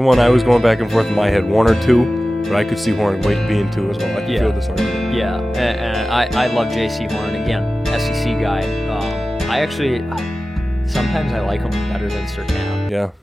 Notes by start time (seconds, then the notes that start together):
0.12 A1 A2 E3 A3 C4 E4
0.52 A3 C4 E4
0.90 E3 A3 C4 E4
1.28 E2
1.67 E2 A2 E3 A3 C4 E4
2.44 E3 A3 C4 E4
2.84 A3 C4 E4
3.21 A1 A2 F3 A3 C4 F4
3.99 F3 A3 C4 F4
4.37 C2
4.76 C2 A2 F3 A3 C4 F4
5.54 F3 A3 C4 F4
5.94 A3 C4 F4
6.31 D2 D3 A3 D4 E4
6.70 A3 D4 E4
7.09 D3 A3 D4 E4
7.46 A1
7.85 A1 D3 A3 D4 E4
8.62 D3 A3 D4 E4
9.01 A3 D4 E4
9.40 E2 B2 E3 G#3 B3 G#4
10.17 E3 G#3 B3 G#4
10.56 B1
10.94 B1 E2 B2 E3 G#3 B3 G#4
11.72 E3 G#3 B3 G#4
12.10 E3 G#3 B3 G#4
12.48 G2 G3 B3 D4 A4, kick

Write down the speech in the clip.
one I was going back and forth in my head, one or two, but I could see Horn wait, being two as well. I could Yeah. feel this argument. Yeah, and, and I I love Jaycee Horn again, SEC guy. Um, I actually sometimes I like him better than Surtain. Yeah,